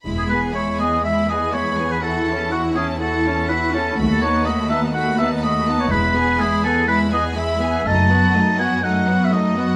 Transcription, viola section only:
\new Staff \with { instrumentName = "Viola section" } { \time 4/4 \key e \major \tempo 4 = 123 gis8 b8 gis8 b8 gis8 b8 gis8 b8 | e'8 cis'8 e'8 cis'8 e'8 cis'8 e'8 cis'8 | a8 b8 a8 b8 a8 b8 a8 b8 | gis8 b8 gis8 b8 gis8 b8 gis8 b8 |
a8 b8 a8 b8 a8 b8 a8 b8 | }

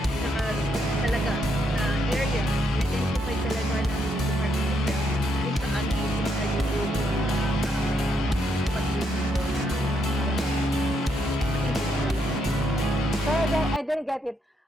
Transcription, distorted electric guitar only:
\new Staff \with { instrumentName = "Distorted electric guitar" } { \clef bass \time 4/4 \key cis \minor \tempo 4 = 87 <cis gis cis'>8 <gis cis'>8 <cis gis cis'>4. <gis cis'>8 <cis gis cis'>8 <gis cis'>8 | <fis, cis fis>8 <cis fis>8 <fis, cis fis>4. <cis fis>8 <fis, cis fis>8 <cis fis>8 | <cis gis cis'>8 <gis cis'>8 <cis gis cis'>4. <gis cis'>8 <cis gis cis'>8 <gis cis'>8 | <fis, cis fis>8 <cis fis>8 <fis, cis fis>4. <cis fis>8 <fis, cis fis>8 <cis fis>8 |
<cis gis cis'>8 <gis cis'>8 <cis gis cis'>4. <gis cis'>8 <cis gis cis'>8 <gis cis'>8 | }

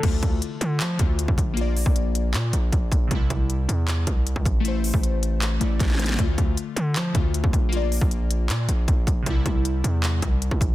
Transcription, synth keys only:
\new Staff \with { instrumentName = "Synth keys" } { \time 4/4 \key d \minor \tempo 4 = 156 <d a f'>2~ <d a f'>8 <d a f'>4. | <bes f' d''>1 | <c g e'>1 | <a e' c''>2~ <a e' c''>8 <a e' d''>4. |
<d a f'>2~ <d a f'>8 <d a f'>4. | <bes f' d''>1 | <c g e'>1 | }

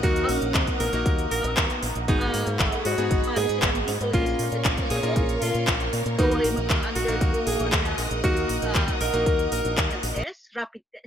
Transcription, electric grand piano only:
\new Staff \with { instrumentName = "Electric grand piano" } { \time 4/4 \key ees \minor \tempo 4 = 117 <bes ees' ges' bes'>4.~ <bes ees' ges' bes'>16 <bes ees' ges' bes'>2~ <bes ees' ges' bes'>16 | <ces' ees' ges' aes'>4.~ <ces' ees' ges' aes'>16 <ces' ees' ges' aes'>2~ <ces' ees' ges' aes'>16 | <bes des' f' bes'>4.~ <bes des' f' bes'>16 <bes des' f' bes'>2~ <bes des' f' bes'>16 | <bes ees' ges' bes'>4.~ <bes ees' ges' bes'>16 <bes ees' ges' bes'>2~ <bes ees' ges' bes'>16 |
<bes ees' ges' bes'>4.~ <bes ees' ges' bes'>16 <bes ees' ges' bes'>2~ <bes ees' ges' bes'>16 | }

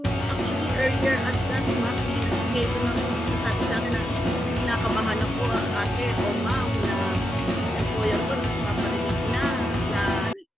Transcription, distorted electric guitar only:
\new Staff \with { instrumentName = "Distorted electric guitar" } { \clef bass \time 4/4 \key e \lydian \tempo 4 = 186 <fis, cis fis>8 <fis, cis fis>8 <fis, cis fis>8 <fis, cis fis>8 <fis, cis fis>8 <fis, cis fis>8 <fis, cis fis>8 <fis, cis fis>8 | <fis, cis fis>8 <fis, cis fis>8 <fis, cis fis>8 <fis, cis fis>8 <fis, cis fis>8 <fis, cis fis>8 <fis, cis fis>8 <fis, cis fis>8 | <e, b, e>8 <e, b, e>8 <e, b, e>8 <e, b, e>8 <e, b, e>8 <e, b, e>8 <e, b, e>8 <e, b, e>8 | <e, b, e>8 <e, b, e>8 <e, b, e>8 <e, b, e>8 <e, b, e>8 <e, b, e>8 <e, b, e>8 <e, b, e>8 |
<fis, cis fis>8 <fis, cis fis>8 <fis, cis fis>8 <fis, cis fis>8 <fis, cis fis>8 <fis, cis fis>8 <fis, cis fis>8 <fis, cis fis>8 | <fis, cis fis>8 <fis, cis fis>8 <fis, cis fis>8 <fis, cis fis>8 <fis, cis fis>8 <fis, cis fis>8 <fis, cis fis>8 <fis, cis fis>8 | <e, b, e>8 <e, b, e>8 <e, b, e>8 <e, b, e>8 <e, b, e>8 <e, b, e>8 <e, b, e>8 <e, b, e>8 | <e, b, e>8 <e, b, e>8 <e, b, e>8 <e, b, e>8 <e, b, e>8 <e, b, e>8 <e, b, e>8 <e, b, e>8 | }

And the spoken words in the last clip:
actually earlier as last month may may doon nagsasabi sa akin na uy, kinakabahan ako ate o ma'am na yung employer ko napaparinig na na